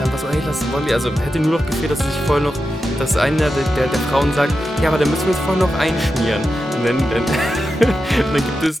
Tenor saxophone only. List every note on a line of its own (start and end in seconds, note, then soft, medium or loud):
0.06 0.57 C4 medium
0.61 1.19 C4 medium
1.17 1.73 D4 medium
2.00 2.79 C#4 loud
3.12 3.41 G3 loud
3.40 3.97 F#3 loud
3.95 4.52 B3 loud
4.51 5.06 A3 loud
5.07 5.63 F#3 loud
5.62 6.17 E3 loud
6.17 6.46 E3 loud
6.45 7.00 F#3 loud
7.00 7.52 F#3 loud
7.56 7.68 G3 loud
7.84 8.13 F#3 loud
8.12 8.41 A3 loud
8.39 8.67 B3 loud